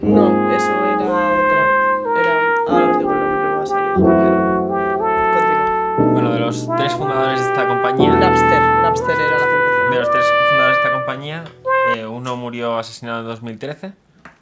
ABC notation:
X:1
M:4/4
L:1/16
Q:"Swing" 1/4=60
K:Em
V:1 name="Muted trumpet"
_A4 c4 _B2 A2 G2 G2 | F2 G2 A4- A z =F2 G4 | A4 B4 d4- d z c2 |]
V:2 name="Grand piano"
[_A,,_A,_B,C=F]8- [A,,A,B,CF]2 [B,CDF]6 | [F,,E,A,CE]8 [B,,G,A,D^D]8 | [E,,B,,G,A,DF]16 |]